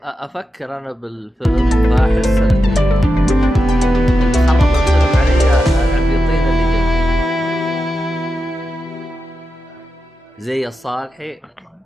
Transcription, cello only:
1.45 1.99 B3 medium
1.98 2.52 A3 medium
2.50 2.77 G3 medium
2.76 3.04 D3 medium
3.02 3.30 E3 medium
3.28 3.54 C4 loud
3.55 4.61 B3 loud
4.59 5.39 D4 loud
5.66 9.03 E4 loud

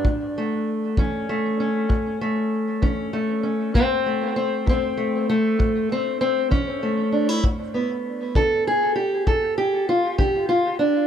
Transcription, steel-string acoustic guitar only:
0.05 0.61 A2 medium
0.38 1.29 A3 soft
0.98 1.53 E3 medium
0.98 1.60 C#4 medium
1.29 2.20 A3 medium
1.60 2.82 C#4 soft
1.89 2.45 A2 medium
2.21 3.12 A3 medium
2.82 3.38 E3 medium
2.82 3.42 C#4 medium
3.13 3.71 A3 medium
3.43 3.71 C#4 medium
3.74 4.30 A2 medium
3.74 4.35 C4 medium
4.06 4.96 A3 soft
4.36 4.67 C4 medium
4.66 5.22 E3 medium
4.66 5.29 C4 medium
4.97 5.28 A3 soft
5.30 5.90 A3 medium
5.59 6.14 A2 medium
5.92 6.20 C4 medium
6.21 6.51 C4 medium
6.51 7.06 E3 medium
6.51 7.43 C#4 medium
6.83 7.40 A3 soft
7.12 7.29 D4 soft
7.29 7.44 E4 soft
7.44 7.99 G2 medium
7.74 11.06 B3 soft
8.35 8.90 D3 medium
8.35 8.66 A4 medium
8.67 8.95 G#4 medium
8.96 9.26 G4 medium
9.27 9.82 G2 medium
9.27 9.57 A4 medium
9.58 9.88 G4 medium
9.89 10.18 F4 medium
10.18 10.74 D3 medium
10.18 10.48 G4 medium
10.49 10.79 F4 medium
10.79 11.06 D4 medium

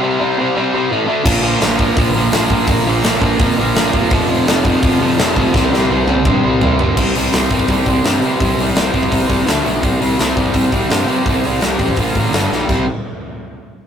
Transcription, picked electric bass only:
1.25 1.55 A#1 loud
1.61 1.90 A#1 medium
1.97 2.12 A#1 loud
2.16 2.30 A#1 medium
2.33 2.47 A#1 medium
2.50 2.65 A#1 loud
2.68 2.83 A#1 loud
2.87 3.01 A#1 medium
3.06 3.20 A#1 medium
3.22 3.36 A#1 loud
3.40 3.54 F2 loud
3.59 3.73 A#1 loud
3.77 3.91 A#1 loud
3.94 4.08 F1 loud
4.11 4.40 F1 loud
4.48 4.77 F1 medium
4.83 4.97 F1 loud
5.01 5.15 F1 medium
5.18 5.33 F1 loud
5.36 5.51 F1 loud
5.54 5.69 C2 loud
5.72 5.86 C2 medium
5.90 6.04 C2 medium
6.07 6.22 C2 loud
6.25 6.40 G2 medium
6.44 6.58 C2 medium
6.61 6.76 C2 medium
6.80 6.94 G1 medium
6.97 7.09 C2 loud
7.16 7.28 C2 medium
7.33 7.45 C2 medium
7.51 7.63 C2 medium
7.68 7.80 C2 medium
7.87 7.99 C2 medium
8.03 8.16 G2 medium
8.21 8.33 C3 medium
8.41 8.53 C2 loud
8.58 8.70 C2 medium
8.75 8.88 C2 medium
8.94 9.06 C2 loud
9.12 9.24 C2 medium
9.30 9.42 C2 medium
9.49 9.60 D2 medium
9.67 9.79 B1 medium
9.83 9.95 C2 loud
10.02 10.14 C2 medium
10.20 10.32 C2 medium
10.37 10.49 C2 loud
10.54 10.67 C2 medium
10.72 10.85 C2 medium
10.90 11.02 G2 medium
11.08 11.21 C3 medium
11.26 11.38 C2 medium
11.45 11.57 C2 medium
11.62 11.74 C2 medium
11.79 11.92 A1 medium
11.97 12.10 A#1 medium
12.15 12.28 A1 medium
12.33 12.45 G1 medium
12.51 12.64 B1 medium
12.69 12.86 C2 loud

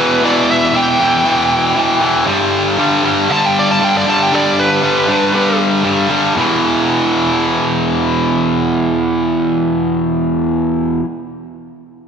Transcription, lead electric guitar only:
0.00 0.21 B4 medium
0.25 0.49 D5 medium
0.51 0.74 E5 medium
0.76 2.24 G5 medium
3.32 3.46 A5 medium
3.46 3.56 G5 medium
3.59 3.70 D5 medium
3.71 3.84 A5 medium
3.84 3.95 G5 medium
3.97 4.08 D5 medium
4.09 4.23 A5 medium
4.23 4.33 G5 medium
4.35 4.58 D5 medium
4.60 5.58 B4 medium

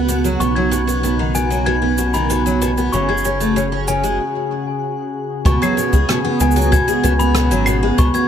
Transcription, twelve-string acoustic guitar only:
0.08 0.23 B2 medium
0.24 0.39 F#3 medium
0.40 0.55 B2 medium
0.56 0.70 F#3 medium
0.71 0.81 B2 medium
0.87 1.02 B3 medium
1.03 1.18 B2 medium
1.19 1.34 D#3 medium
1.35 1.49 B2 medium
1.50 1.65 F#3 medium
1.66 1.76 B2 medium
1.82 1.96 B3 medium
1.98 2.12 B2 medium
2.14 2.28 D#3 medium
2.30 2.44 B2 medium
2.46 2.60 F#3 medium
2.62 2.71 B2 medium
2.78 2.92 B3 medium
2.93 3.07 C#3 medium
3.09 3.23 G#3 medium
3.25 3.39 C#3 medium
3.40 3.55 A3 medium
3.56 3.65 C#3 medium
3.72 3.86 C#4 medium
3.88 4.02 C#3 medium
4.04 4.18 G#3 medium
5.46 5.60 B2 medium
5.62 5.76 F#3 medium
5.77 5.91 B2 medium
5.93 6.07 G#3 medium
6.09 6.18 B2 medium
6.25 6.39 B3 medium
6.40 6.55 B2 medium
6.56 6.70 F#3 medium
6.72 6.86 B2 medium
6.88 7.02 G#3 medium
7.03 7.13 B2 medium
7.19 7.34 B3 medium
7.35 7.49 B2 medium
7.51 7.65 F#3 medium
7.67 7.81 B2 medium
7.83 7.97 G#3 medium
7.98 8.07 B2 loud
8.14 8.27 B3 medium

